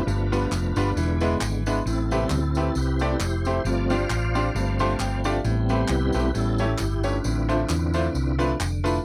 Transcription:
Already playing: tonewheel organ D4 F4 B4
0.06 fingered electric bass G1, grand piano G2, tonewheel organ F3 A3 B3, tambourine
0.32 grand piano G3 B3 D4 F4 B4, tambourine
0.51 fingered electric bass F1, clap, tambourine
0.76 fingered electric bass G1, grand piano G3 B3 D4 F4 B4, tambourine
0.96 fingered electric bass E1, tonewheel organ D3 G#3 B3, grand piano E3, tambourine
1.20 grand piano G#3 B3 D4 E4 B4, tambourine
1.41 fingered electric bass G#1, clap, tambourine
1.66 grand piano G#3 B3 D4 E4 B4, tambourine
1.86 fingered electric bass A1, grand piano A2, tonewheel organ C4 E4 A4, tambourine
2.11 tonewheel organ C3 G3 B3, grand piano A3 C4 E4 G4 B4, tambourine
2.30 fingered electric bass D2, tonewheel organ C4 E4 A4, clap, tambourine
2.55 grand piano A3 C4 E4 G4 B4, tambourine
2.75 fingered electric bass C2, tonewheel organ E4 G4 B4, tambourine
2.99 grand piano A3 C4 E4 G4 D5, tambourine
3.20 fingered electric bass F1, tonewheel organ E4 G4 C5, clap, tambourine
3.45 grand piano A3 C4 E4 G4 C5, tambourine
3.65 fingered electric bass G1, grand piano G2, tonewheel organ F3 A3 C4 F4 D5, tambourine
3.90 grand piano C4 D4 F4 G4 D5, tonewheel organ C5 D5 F5, tambourine
4.10 fingered electric bass A1, clap, tambourine
4.35 grand piano C4 D4 F4 G4 D5, tambourine
4.55 fingered electric bass G1, grand piano G2, tonewheel organ F3 A3 C4, tambourine
4.79 grand piano A3 D4 F4 G4 C5 A5, tambourine
5.00 fingered electric bass G1, grand piano G5, clap, tambourine
5.24 grand piano A3 D4 F4 G4 D5 F5, tambourine
5.44 fingered electric bass A1, grand piano A2, tonewheel organ G3 B3 C4, tambourine
5.69 grand piano A3 C4 E4 G4 B4, tonewheel organ C5, tambourine
5.88 fingered electric bass C2, tonewheel organ E4 G4 B4, clap, tambourine
6.13 fingered electric bass B1, grand piano A3 C4 E4 G4 B4, tambourine
6.34 fingered electric bass A1, grand piano A2, tonewheel organ G3 B3 C#4 E4 A4, tambourine
6.58 grand piano A3 C#4 E4 G4 C#5, tambourine
6.78 fingered electric bass G1, tonewheel organ G4, clap, tambourine
7.03 grand piano A3 C#4 E4 G4 C#5, tonewheel organ D4 F4 B4, tambourine
7.24 fingered electric bass A1, grand piano A2, tonewheel organ D3 C4 E4, tambourine
7.49 grand piano A3 D4 E4 F4 C5, tambourine
7.69 fingered electric bass E2, clap, tambourine
7.94 grand piano A3 D4 E4 F4 C5, tambourine
8.14 fingered electric bass C2, tambourine
8.39 tonewheel organ F3 C4 E4, grand piano A3 D4 E4 F4 B4, tambourine
8.60 fingered electric bass F1, clap, tambourine
8.84 grand piano A3 D4 E4 F4 B4, tambourine

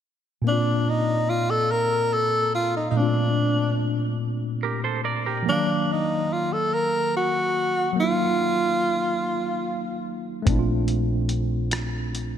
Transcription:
0.42 tine electric piano A#2 A#3
0.47 tine electric piano C4 D5, tenor saxophone D4
0.52 tine electric piano F4
0.90 tenor saxophone D#4
1.30 tenor saxophone F4
1.50 tenor saxophone A4
1.71 tenor saxophone A#4
2.14 tenor saxophone A4
2.55 tenor saxophone F4
2.77 tenor saxophone D#4
2.91 tine electric piano A#2 A3, tenor saxophone D#4
2.97 tine electric piano C4 D4, tenor saxophone D4
3.02 tine electric piano F4
4.63 clean electric guitar G4 A#4
4.84 clean electric guitar A4 C5
5.04 clean electric guitar A#4 D5
5.26 clean electric guitar G4 A#4
5.43 tine electric piano F3 A#3
5.49 tine electric piano D#3 F#3 F5, tenor saxophone D4
5.92 tenor saxophone D#4
6.33 tenor saxophone F4
6.53 tenor saxophone A4
6.74 tenor saxophone A#4
7.16 tenor saxophone F#4
7.93 tine electric piano F#3 A#3
7.99 tine electric piano D#4 F4, tenor saxophone F4
10.42 tine electric piano A3 C4
10.47 fingered electric bass A#1, tine electric piano D4, kick, closed hi-hat
10.52 tine electric piano E4
10.59 tine electric piano F4
10.88 closed hi-hat
11.29 closed hi-hat
11.71 cross-stick, closed hi-hat
12.15 closed hi-hat

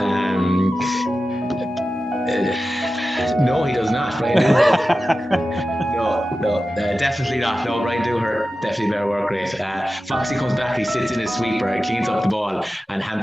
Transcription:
Already playing: grand piano B2 D#3 A#4 B4
0.00 grand piano G#3 B3 D#4 G#4, flute B5
0.35 grand piano G#3, flute C#6
0.72 grand piano G#3 B3, flute B5
1.05 grand piano B2 F#4 C#5, flute G#5
1.42 grand piano F#3 D#5
1.77 grand piano B3 D#4 E5
2.12 grand piano B3 D#4 B4 D#5 F#5
2.48 grand piano B3
2.82 grand piano B3 D#4 E5
3.17 grand piano D#2 F#4 A#4 D#5, flute F#5
3.53 grand piano F#3 E5
3.88 grand piano A#3 D#4 F#5
4.23 grand piano G#2 B4 D#5 G#5, flute D#5
4.61 grand piano G#3
4.95 grand piano B3 D#4 F#5
5.31 grand piano E2 E4 G#4 C#5, flute G#5
5.68 grand piano G#3 E5
6.06 grand piano C#4 F#5
6.44 grand piano F2 D5 F5 G#5, flute F5
6.85 grand piano G#3
7.23 grand piano B3 D4 G#4
7.65 grand piano F#2 C#4 F#4 A#4, flute A#5
8.09 grand piano C#3
8.50 grand piano C#4
8.91 grand piano C#4
9.31 grand piano F#3
9.73 grand piano C#4
10.11 grand piano B1 F#5 D#6 F#6, flute D#5
10.88 grand piano E5 E6
11.26 grand piano F#3 B3 D#4 D#5 B5 D#6, flute F#5
12.03 grand piano C#5 C#6

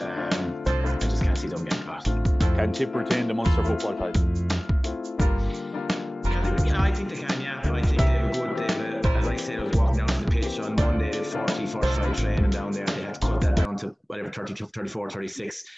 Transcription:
Already playing: grand piano D3 A3 C4 F4, upright piano D5
0.15 grand piano D3 A3 C4 F4
0.32 snare, closed hi-hat, shaker
0.66 fingered electric bass C2, horn section F3 D4 A4, upright piano C5, closed hi-hat, shaker
0.83 grand piano D3 A3 C4 F4, shaker
1.00 fingered electric bass A1, closed hi-hat, shaker
1.21 kick
1.36 closed hi-hat, shaker
1.56 shaker
1.70 snare, closed hi-hat, shaker
2.05 fingered electric bass A1, grand piano D3 A3 C4 F4, closed hi-hat, shaker
2.25 kick, shaker
2.40 fingered electric bass F2, horn section F3 E4 A4, grand piano A3 C4 E4 F4, kick, closed hi-hat, shaker
2.75 closed hi-hat, shaker
2.93 grand piano A3 C4 E4 F4
3.11 snare, closed hi-hat, shaker
3.44 fingered electric bass E2, horn section E4 F4 A4, kick, closed hi-hat, shaker
3.64 grand piano A3 C4 E4 F4, shaker
3.79 closed hi-hat, shaker
4.00 muted fingered electric bass stroke
4.14 fingered electric bass F2, kick, closed hi-hat, shaker
4.36 shaker
4.50 snare, closed hi-hat, shaker
4.69 kick
4.83 grand piano A3 C4 E4 F4, closed hi-hat, shaker
5.05 shaker
5.18 fingered electric bass G1, grand piano D3 G3 A#3 F4, horn section G3 F4 A#4, kick, shaker
5.55 shaker
5.73 grand piano D3 G3 A#3 F4
5.90 snare, shaker
6.24 fingered electric bass F1, horn section G3 F4 A#4, shaker
6.42 grand piano D3 G3 A#3 F4, shaker
6.58 fingered electric bass D2, kick, shaker
6.79 kick
6.95 shaker
7.15 shaker
7.29 snare, shaker
7.63 fingered electric bass D2, grand piano D3 G3 A#3 F4, shaker
7.83 kick, shaker
7.96 fingered electric bass C2, grand piano E3 A#3 C4 G4, horn section G3 E4 A#4, upright piano E5, kick, closed hi-hat, shaker
8.34 closed hi-hat, shaker
8.53 grand piano E3 A#3 C4 G4
8.69 snare, closed hi-hat, shaker
9.03 fingered electric bass A#1, horn section G3 E4 A#4, upright piano C5, kick, closed hi-hat, shaker
9.23 grand piano E3 A#3 C4 G4, shaker
9.38 closed hi-hat, shaker
9.59 muted fingered electric bass stroke
9.73 fingered electric bass C2, kick, closed hi-hat, shaker
9.94 shaker
10.08 snare, closed hi-hat, shaker
10.28 kick
10.42 grand piano E3 A#3 C4 G4, closed hi-hat, shaker
10.63 shaker
10.78 fingered electric bass D2, grand piano D3 A3 C4 F4, horn section F3 D4 A4, upright piano D5, kick, closed hi-hat, shaker
11.12 closed hi-hat, shaker
11.32 grand piano D3 A3 C4 F4
11.48 snare, closed hi-hat, shaker
11.82 fingered electric bass C2, horn section F3 D4 A4, upright piano C5, closed hi-hat, shaker
12.00 grand piano D3 A3 C4 F4, shaker
12.17 fingered electric bass A1, closed hi-hat, shaker
12.37 kick
12.52 closed hi-hat, shaker
12.73 shaker
12.87 snare, closed hi-hat, shaker
13.21 fingered electric bass A1, grand piano D3 A3 C4 F4, closed hi-hat, shaker
13.42 kick, shaker
13.57 fingered electric bass F2, horn section F3 E4 A4, grand piano A3 C4 E4 F4, kick, closed hi-hat, shaker

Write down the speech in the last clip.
Um, I just can't see Dublin getting caught. Can Tip retain the Munster football title? Can they? I think they can, yeah. I think they have a good, they have a, as I said, I was walking down to the pitch on Monday, have 40, 45 training down there. They had to cut that down to whatever, 30, 34, 36.